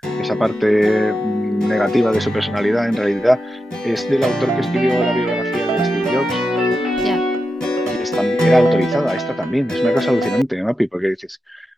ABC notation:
X:1
M:4/4
L:1/16
Q:"Swing 16ths" 1/4=115
K:D
V:1 name="Five-string banjo"
z16 | z16 | d2 =f2 d2 f z d z2 e f z d z | z2 c z4 z B z2 c d z B z |
B2 e2 d2 e z B z2 d e z f z |]
V:2 name="Electric slide guitar"
z16 | z16 | z4 G2 _B2 A2 G4 B2 | B2 A2 F4 z8 |
z16 |]
V:3 name="Steel-string acoustic guitar"
[D,F,A,B,F]3 [A,B,F]3 [F,A,B,F]6 [F,A,B,F]2 [F,A,B,F]2 | [G,,D,G,B,DG]3 [G,B,DG]3 [G,B,DG]6 [G,B,DG]2 [G,B,DG]2 | [_B,,D,=F,_B,DG]3 [F,B,DG]2 [F,B,DG]4- [F,B,DG] [F,B,DG]2 [F,B,DG]2 [F,B,DG]2 | [B,,F,B,DFc]3 [B,DFc]2 [B,DFc]4- [B,DFc] [B,DFc]2 [B,DFc]2 [B,EGB]2 |
[E,B,EGB]3 [EGB]2 [EGB]4- [EGB] [B,EGB]2 [B,EGB]2 [B,EGB]2 |]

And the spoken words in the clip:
esa parte mm, negativa de su personalidad. En realidad es del autor que escribió la biografía de Steve Jobs. Ya. Que es, era autorizada, esta también. Es una cosa alucinante, Mapi, porque dices,